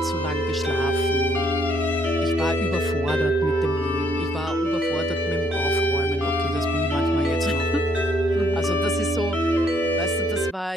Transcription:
Already playing: bass clarinet E2, violin C5, vibraphone B5
0.30 vibraphone A4
0.65 vibraphone G4, violin G5
1.35 vibraphone D4, violin F5
1.70 violin E5
2.04 vibraphone E4, violin D5
2.38 vibraphone B4, violin E5
2.73 vibraphone A4, violin E5
3.08 vibraphone G4, violin C5
3.42 violin A4, celesta B5
3.65 celesta D6
3.77 vibraphone D4
4.47 vibraphone E4, violin B4
4.64 violin D5
4.82 bass clarinet E2, vibraphone B4
5.17 vibraphone A4
5.51 vibraphone G4, violin G5
6.21 vibraphone D4, violin F5
6.57 violin E5
6.90 vibraphone E4, violin D5, celesta A5
7.25 vibraphone B4, violin E5
7.60 vibraphone A4
7.95 vibraphone G4, violin E5
8.29 violin D5
8.64 vibraphone D4
9.33 vibraphone E4, violin E5
9.51 violin D5
9.56 violin C5
9.64 bass clarinet E2, vibraphone B4, violin D5
10.01 vibraphone A4
10.29 violin D5
10.36 vibraphone G4, violin C5

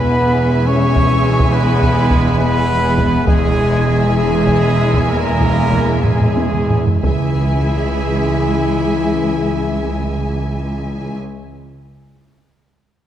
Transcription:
Already playing: double bass section E1, cello section E2, trombone section E3 G#3, string section G#3 E4 E5 G#5, french horn section B3, viola section G#4, trumpet B4, violin section E5 G#5, flute B5
0.67 french horn section C#4, trumpet C#5, flute C#6
0.96 taiko
1.40 taiko
1.52 french horn section B3, trumpet B4, flute B5
1.83 taiko
2.11 taiko
2.39 french horn section B3, trumpet B4, flute B5
2.98 taiko
3.25 double bass section E1, cello section E2, trombone section E3 G#3, french horn section G#3, string section G#3 E4 E5 G#5, viola section G#4, trumpet G#4, violin section E5 G#5, flute G#5, taiko
4.15 french horn section G#3, trumpet G#4, flute G#5
4.47 taiko
4.94 taiko
5.06 french horn section A#3, flute A#5
5.10 trumpet A#4
5.40 taiko
5.72 taiko
6.03 french horn section G#3, trumpet G#4, flute G#5, taiko low-mid
6.21 taiko low-mid
6.37 taiko high
6.54 taiko low-mid
6.70 taiko low-mid
6.87 taiko low
7.02 double bass section C#2, cello section C#2, trombone section E3 G#3, french horn section E3, string section G#3 E4 E5 G#5, trumpet E4, viola section G#4, flute E5, violin section E5 G#5, taiko

